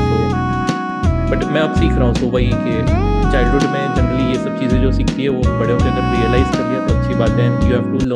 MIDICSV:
0, 0, Header, 1, 6, 480
1, 0, Start_track
1, 0, Key_signature, 5, "major"
1, 0, Tempo, 731707
1, 1880, Time_signature, 4, 2, 24, 8
1, 5278, End_track
2, 0, Start_track
2, 0, Title_t, "Tonewheel organ"
2, 0, Program_c, 0, 16
2, 0, Note_on_c, 0, 66, 59
2, 0, Note_on_c, 0, 73, 52
2, 0, Note_on_c, 0, 75, 54
2, 0, Note_on_c, 0, 80, 69
2, 1862, Note_off_c, 0, 73, 0
2, 1863, Note_off_c, 0, 66, 0
2, 1890, Note_on_c, 0, 52, 62
2, 1892, Note_on_c, 0, 70, 55
2, 3779, Note_off_c, 0, 75, 0
2, 3786, Note_off_c, 0, 52, 0
2, 3787, Note_off_c, 0, 70, 0
2, 3800, Note_on_c, 0, 71, 54
2, 3801, Note_on_c, 0, 63, 62
2, 3803, Note_on_c, 0, 73, 51
2, 5278, Note_off_c, 0, 63, 0
2, 5278, Note_off_c, 0, 71, 0
2, 5278, Note_off_c, 0, 73, 0
2, 5278, Note_off_c, 0, 80, 0
2, 5278, End_track
3, 0, Start_track
3, 0, Title_t, "Tenor saxophone"
3, 0, Program_c, 1, 66
3, 0, Note_on_c, 1, 68, 112
3, 215, Note_on_c, 1, 66, 97
3, 225, Note_off_c, 1, 68, 0
3, 697, Note_on_c, 1, 64, 83
3, 707, Note_off_c, 1, 66, 0
3, 932, Note_on_c, 1, 66, 78
3, 942, Note_off_c, 1, 64, 0
3, 1406, Note_off_c, 1, 66, 0
3, 1649, Note_on_c, 1, 63, 93
3, 1890, Note_on_c, 1, 68, 112
3, 1900, Note_off_c, 1, 63, 0
3, 2127, Note_on_c, 1, 66, 95
3, 2137, Note_off_c, 1, 68, 0
3, 2612, Note_on_c, 1, 64, 85
3, 2622, Note_off_c, 1, 66, 0
3, 2856, Note_on_c, 1, 63, 73
3, 2865, Note_off_c, 1, 64, 0
3, 3328, Note_off_c, 1, 63, 0
3, 3576, Note_on_c, 1, 61, 96
3, 3813, Note_on_c, 1, 66, 120
3, 3823, Note_off_c, 1, 61, 0
3, 4282, Note_on_c, 1, 63, 101
3, 4292, Note_off_c, 1, 66, 0
3, 4522, Note_on_c, 1, 61, 83
3, 4532, Note_off_c, 1, 63, 0
3, 5278, Note_off_c, 1, 61, 0
3, 5278, End_track
4, 0, Start_track
4, 0, Title_t, "Tine electric piano"
4, 0, Program_c, 2, 4
4, 0, Note_on_c, 2, 54, 84
4, 0, Note_on_c, 2, 56, 75
4, 0, Note_on_c, 2, 59, 71
4, 0, Note_on_c, 2, 61, 71
4, 0, Note_on_c, 2, 63, 99
4, 97, Control_c, 2, 64, 127
4, 662, Note_off_c, 2, 54, 0
4, 666, Note_off_c, 2, 56, 0
4, 669, Note_off_c, 2, 59, 0
4, 672, Note_off_c, 2, 61, 0
4, 676, Note_off_c, 2, 63, 0
4, 828, Note_on_c, 2, 54, 56
4, 832, Note_on_c, 2, 56, 53
4, 838, Note_on_c, 2, 59, 54
4, 846, Note_on_c, 2, 61, 50
4, 851, Note_on_c, 2, 63, 64
4, 1113, Note_off_c, 2, 54, 0
4, 1115, Note_off_c, 2, 56, 0
4, 1118, Note_off_c, 2, 59, 0
4, 1122, Note_off_c, 2, 61, 0
4, 1125, Note_off_c, 2, 63, 0
4, 1159, Note_on_c, 2, 54, 71
4, 1166, Note_on_c, 2, 55, 56
4, 1171, Note_on_c, 2, 59, 64
4, 1178, Note_on_c, 2, 61, 60
4, 1186, Note_on_c, 2, 66, 80
4, 1208, Note_on_c, 2, 56, 71
4, 1215, Note_off_c, 2, 55, 0
4, 1575, Note_off_c, 2, 54, 0
4, 1581, Note_off_c, 2, 59, 0
4, 1585, Note_off_c, 2, 61, 0
4, 1589, Note_off_c, 2, 66, 0
4, 1600, Note_off_c, 2, 56, 0
4, 1644, Note_on_c, 2, 54, 65
4, 1650, Note_on_c, 2, 56, 59
4, 1657, Note_on_c, 2, 59, 54
4, 1663, Note_on_c, 2, 61, 61
4, 1671, Note_on_c, 2, 52, 73
4, 1850, Note_off_c, 2, 54, 0
4, 1853, Note_off_c, 2, 56, 0
4, 1857, Note_off_c, 2, 59, 0
4, 1860, Note_off_c, 2, 61, 0
4, 1863, Note_off_c, 2, 52, 0
4, 1880, Note_on_c, 2, 52, 96
4, 1887, Note_on_c, 2, 56, 81
4, 1889, Control_c, 2, 64, 0
4, 1889, Note_on_c, 2, 57, 64
4, 1898, Note_on_c, 2, 61, 77
4, 1904, Note_on_c, 2, 63, 102
4, 1935, Note_on_c, 2, 58, 79
4, 1936, Note_off_c, 2, 57, 0
4, 2018, Control_c, 2, 64, 127
4, 2582, Note_off_c, 2, 52, 0
4, 2586, Note_off_c, 2, 56, 0
4, 2591, Note_off_c, 2, 61, 0
4, 2594, Note_off_c, 2, 63, 0
4, 2610, Note_off_c, 2, 58, 0
4, 2745, Note_on_c, 2, 52, 60
4, 2751, Note_on_c, 2, 56, 55
4, 2757, Note_on_c, 2, 58, 54
4, 2763, Note_on_c, 2, 61, 55
4, 2771, Note_on_c, 2, 66, 67
4, 3032, Note_off_c, 2, 52, 0
4, 3035, Note_off_c, 2, 56, 0
4, 3038, Note_off_c, 2, 58, 0
4, 3041, Note_off_c, 2, 61, 0
4, 3045, Note_off_c, 2, 66, 0
4, 3082, Note_on_c, 2, 52, 68
4, 3088, Note_on_c, 2, 56, 64
4, 3096, Note_on_c, 2, 58, 70
4, 3103, Note_on_c, 2, 61, 68
4, 3109, Note_on_c, 2, 63, 77
4, 3497, Note_off_c, 2, 52, 0
4, 3500, Note_off_c, 2, 56, 0
4, 3504, Note_off_c, 2, 58, 0
4, 3507, Note_off_c, 2, 61, 0
4, 3510, Note_off_c, 2, 63, 0
4, 3558, Note_on_c, 2, 52, 71
4, 3565, Note_on_c, 2, 56, 61
4, 3573, Note_on_c, 2, 58, 62
4, 3580, Note_on_c, 2, 61, 65
4, 3587, Note_on_c, 2, 66, 76
4, 3767, Note_off_c, 2, 52, 0
4, 3771, Note_off_c, 2, 56, 0
4, 3775, Note_off_c, 2, 58, 0
4, 3778, Note_off_c, 2, 61, 0
4, 3782, Note_off_c, 2, 66, 0
4, 3797, Note_on_c, 2, 54, 87
4, 3802, Note_on_c, 2, 56, 78
4, 3808, Control_c, 2, 64, 0
4, 3808, Note_on_c, 2, 59, 78
4, 3814, Note_on_c, 2, 61, 84
4, 3823, Note_on_c, 2, 63, 103
4, 3941, Control_c, 2, 64, 127
4, 4501, Note_off_c, 2, 54, 0
4, 4503, Note_off_c, 2, 56, 0
4, 4506, Note_off_c, 2, 59, 0
4, 4510, Note_off_c, 2, 61, 0
4, 4514, Note_off_c, 2, 63, 0
4, 4664, Note_on_c, 2, 54, 59
4, 4671, Note_on_c, 2, 56, 52
4, 4677, Note_on_c, 2, 59, 53
4, 4683, Note_on_c, 2, 61, 53
4, 4690, Note_on_c, 2, 63, 65
4, 4951, Note_off_c, 2, 54, 0
4, 4955, Note_off_c, 2, 56, 0
4, 4958, Note_off_c, 2, 59, 0
4, 4961, Note_off_c, 2, 61, 0
4, 4964, Note_off_c, 2, 63, 0
4, 5001, Note_on_c, 2, 54, 74
4, 5005, Note_on_c, 2, 56, 68
4, 5010, Note_on_c, 2, 59, 66
4, 5019, Note_on_c, 2, 61, 64
4, 5023, Note_on_c, 2, 64, 65
4, 5063, Note_off_c, 2, 64, 0
4, 5069, Note_on_c, 2, 66, 82
4, 5278, Note_off_c, 2, 54, 0
4, 5278, Note_off_c, 2, 56, 0
4, 5278, Note_off_c, 2, 59, 0
4, 5278, Note_off_c, 2, 61, 0
4, 5278, Note_off_c, 2, 66, 0
4, 5278, End_track
5, 0, Start_track
5, 0, Title_t, "Upright bass"
5, 0, Program_c, 3, 32
5, 0, Note_on_c, 3, 28, 100
5, 377, Note_off_c, 3, 28, 0
5, 689, Note_on_c, 3, 28, 92
5, 892, Note_off_c, 3, 28, 0
5, 1161, Note_on_c, 3, 35, 91
5, 1368, Note_off_c, 3, 35, 0
5, 1561, Note_on_c, 3, 32, 87
5, 1636, Note_off_c, 3, 32, 0
5, 1799, Note_on_c, 3, 28, 82
5, 1875, Note_off_c, 3, 28, 0
5, 1887, Note_on_c, 3, 30, 101
5, 2298, Note_off_c, 3, 30, 0
5, 2608, Note_on_c, 3, 34, 90
5, 2812, Note_off_c, 3, 34, 0
5, 3095, Note_on_c, 3, 30, 88
5, 3295, Note_off_c, 3, 30, 0
5, 3564, Note_on_c, 3, 34, 94
5, 3769, Note_off_c, 3, 34, 0
5, 3806, Note_on_c, 3, 35, 92
5, 4217, Note_off_c, 3, 35, 0
5, 4525, Note_on_c, 3, 35, 79
5, 4770, Note_on_c, 3, 47, 96
5, 4780, Note_off_c, 3, 35, 0
5, 4973, Note_off_c, 3, 47, 0
5, 5000, Note_on_c, 3, 44, 83
5, 5207, Note_off_c, 3, 44, 0
5, 5252, Note_on_c, 3, 37, 81
5, 5278, Note_off_c, 3, 37, 0
5, 5278, End_track
6, 0, Start_track
6, 0, Title_t, "Drums"
6, 196, Note_on_c, 9, 63, 65
6, 197, Note_on_c, 9, 42, 59
6, 262, Note_off_c, 9, 42, 0
6, 262, Note_off_c, 9, 63, 0
6, 334, Note_on_c, 9, 63, 54
6, 347, Note_on_c, 9, 42, 33
6, 399, Note_off_c, 9, 63, 0
6, 412, Note_off_c, 9, 42, 0
6, 432, Note_on_c, 9, 62, 29
6, 442, Note_on_c, 9, 42, 74
6, 451, Note_on_c, 9, 38, 107
6, 498, Note_off_c, 9, 62, 0
6, 507, Note_off_c, 9, 42, 0
6, 517, Note_off_c, 9, 38, 0
6, 586, Note_on_c, 9, 62, 31
6, 651, Note_off_c, 9, 62, 0
6, 675, Note_on_c, 9, 63, 64
6, 675, Note_on_c, 9, 64, 67
6, 679, Note_on_c, 9, 42, 69
6, 682, Note_on_c, 9, 36, 85
6, 741, Note_off_c, 9, 63, 0
6, 741, Note_off_c, 9, 64, 0
6, 744, Note_off_c, 9, 42, 0
6, 748, Note_off_c, 9, 36, 0
6, 835, Note_on_c, 9, 42, 33
6, 901, Note_off_c, 9, 42, 0
6, 914, Note_on_c, 9, 62, 30
6, 930, Note_on_c, 9, 42, 79
6, 979, Note_off_c, 9, 62, 0
6, 996, Note_off_c, 9, 42, 0
6, 1060, Note_on_c, 9, 62, 30
6, 1125, Note_off_c, 9, 62, 0
6, 1155, Note_on_c, 9, 36, 90
6, 1162, Note_on_c, 9, 42, 61
6, 1163, Note_on_c, 9, 63, 65
6, 1220, Note_off_c, 9, 36, 0
6, 1228, Note_off_c, 9, 42, 0
6, 1228, Note_off_c, 9, 63, 0
6, 1404, Note_on_c, 9, 62, 26
6, 1404, Note_on_c, 9, 63, 41
6, 1412, Note_on_c, 9, 42, 82
6, 1413, Note_on_c, 9, 38, 106
6, 1470, Note_off_c, 9, 62, 0
6, 1470, Note_off_c, 9, 63, 0
6, 1478, Note_off_c, 9, 42, 0
6, 1479, Note_off_c, 9, 38, 0
6, 1547, Note_on_c, 9, 63, 68
6, 1612, Note_off_c, 9, 63, 0
6, 1642, Note_on_c, 9, 64, 59
6, 1650, Note_on_c, 9, 42, 70
6, 1708, Note_off_c, 9, 64, 0
6, 1715, Note_off_c, 9, 42, 0
6, 1777, Note_on_c, 9, 64, 54
6, 1784, Note_on_c, 9, 42, 31
6, 1843, Note_off_c, 9, 64, 0
6, 1849, Note_off_c, 9, 42, 0
6, 1875, Note_on_c, 9, 62, 33
6, 1881, Note_on_c, 9, 36, 100
6, 1886, Note_on_c, 9, 42, 79
6, 1941, Note_off_c, 9, 62, 0
6, 1947, Note_off_c, 9, 36, 0
6, 1951, Note_off_c, 9, 42, 0
6, 2115, Note_on_c, 9, 63, 64
6, 2116, Note_on_c, 9, 42, 61
6, 2181, Note_off_c, 9, 42, 0
6, 2181, Note_off_c, 9, 63, 0
6, 2251, Note_on_c, 9, 63, 59
6, 2270, Note_on_c, 9, 42, 32
6, 2316, Note_off_c, 9, 63, 0
6, 2335, Note_off_c, 9, 42, 0
6, 2354, Note_on_c, 9, 62, 25
6, 2362, Note_on_c, 9, 42, 78
6, 2371, Note_on_c, 9, 38, 116
6, 2419, Note_off_c, 9, 62, 0
6, 2427, Note_off_c, 9, 42, 0
6, 2437, Note_off_c, 9, 38, 0
6, 2507, Note_on_c, 9, 62, 31
6, 2572, Note_off_c, 9, 62, 0
6, 2597, Note_on_c, 9, 42, 76
6, 2599, Note_on_c, 9, 63, 70
6, 2599, Note_on_c, 9, 64, 72
6, 2602, Note_on_c, 9, 36, 77
6, 2663, Note_off_c, 9, 42, 0
6, 2665, Note_off_c, 9, 63, 0
6, 2665, Note_off_c, 9, 64, 0
6, 2668, Note_off_c, 9, 36, 0
6, 2754, Note_on_c, 9, 42, 33
6, 2820, Note_off_c, 9, 42, 0
6, 2836, Note_on_c, 9, 62, 30
6, 2848, Note_on_c, 9, 42, 82
6, 2902, Note_off_c, 9, 62, 0
6, 2913, Note_off_c, 9, 42, 0
6, 3082, Note_on_c, 9, 42, 68
6, 3089, Note_on_c, 9, 63, 67
6, 3147, Note_off_c, 9, 42, 0
6, 3155, Note_off_c, 9, 63, 0
6, 3327, Note_on_c, 9, 62, 27
6, 3327, Note_on_c, 9, 63, 42
6, 3329, Note_on_c, 9, 42, 86
6, 3331, Note_on_c, 9, 38, 105
6, 3392, Note_off_c, 9, 62, 0
6, 3392, Note_off_c, 9, 63, 0
6, 3395, Note_off_c, 9, 42, 0
6, 3397, Note_off_c, 9, 38, 0
6, 3472, Note_on_c, 9, 63, 68
6, 3538, Note_off_c, 9, 63, 0
6, 3558, Note_on_c, 9, 36, 84
6, 3565, Note_on_c, 9, 42, 72
6, 3565, Note_on_c, 9, 64, 61
6, 3623, Note_off_c, 9, 36, 0
6, 3630, Note_off_c, 9, 42, 0
6, 3631, Note_off_c, 9, 64, 0
6, 3702, Note_on_c, 9, 42, 32
6, 3705, Note_on_c, 9, 64, 51
6, 3768, Note_off_c, 9, 42, 0
6, 3771, Note_off_c, 9, 64, 0
6, 3799, Note_on_c, 9, 36, 111
6, 3801, Note_on_c, 9, 42, 81
6, 3864, Note_off_c, 9, 36, 0
6, 3867, Note_off_c, 9, 42, 0
6, 3951, Note_on_c, 9, 62, 35
6, 4016, Note_off_c, 9, 62, 0
6, 4035, Note_on_c, 9, 42, 61
6, 4045, Note_on_c, 9, 63, 59
6, 4100, Note_off_c, 9, 42, 0
6, 4110, Note_off_c, 9, 63, 0
6, 4178, Note_on_c, 9, 63, 59
6, 4179, Note_on_c, 9, 36, 81
6, 4183, Note_on_c, 9, 42, 34
6, 4243, Note_off_c, 9, 63, 0
6, 4244, Note_off_c, 9, 36, 0
6, 4249, Note_off_c, 9, 42, 0
6, 4277, Note_on_c, 9, 42, 72
6, 4287, Note_on_c, 9, 38, 115
6, 4343, Note_off_c, 9, 42, 0
6, 4352, Note_off_c, 9, 38, 0
6, 4426, Note_on_c, 9, 62, 30
6, 4491, Note_off_c, 9, 62, 0
6, 4516, Note_on_c, 9, 42, 76
6, 4516, Note_on_c, 9, 63, 69
6, 4516, Note_on_c, 9, 64, 71
6, 4520, Note_on_c, 9, 36, 85
6, 4582, Note_off_c, 9, 42, 0
6, 4582, Note_off_c, 9, 63, 0
6, 4582, Note_off_c, 9, 64, 0
6, 4585, Note_off_c, 9, 36, 0
6, 4675, Note_on_c, 9, 42, 32
6, 4740, Note_off_c, 9, 42, 0
6, 4751, Note_on_c, 9, 62, 32
6, 4766, Note_on_c, 9, 42, 81
6, 4817, Note_off_c, 9, 62, 0
6, 4831, Note_off_c, 9, 42, 0
6, 4892, Note_on_c, 9, 62, 28
6, 4958, Note_off_c, 9, 62, 0
6, 4992, Note_on_c, 9, 36, 86
6, 4997, Note_on_c, 9, 42, 66
6, 5004, Note_on_c, 9, 63, 66
6, 5058, Note_off_c, 9, 36, 0
6, 5063, Note_off_c, 9, 42, 0
6, 5070, Note_off_c, 9, 63, 0
6, 5241, Note_on_c, 9, 62, 30
6, 5241, Note_on_c, 9, 63, 42
6, 5248, Note_on_c, 9, 38, 52
6, 5249, Note_on_c, 9, 42, 85
6, 5278, Note_off_c, 9, 38, 0
6, 5278, Note_off_c, 9, 42, 0
6, 5278, Note_off_c, 9, 62, 0
6, 5278, Note_off_c, 9, 63, 0
6, 5278, End_track
0, 0, End_of_file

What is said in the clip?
सो बट मैं अब सीख रहा हूँ सो वही कि चाइल्डहुड में जनरली ये सब चीज़ें जो सीखती है वो बड़े होकर अगर रियलाइज़ कर लिया तो अच्छी बात है। You have to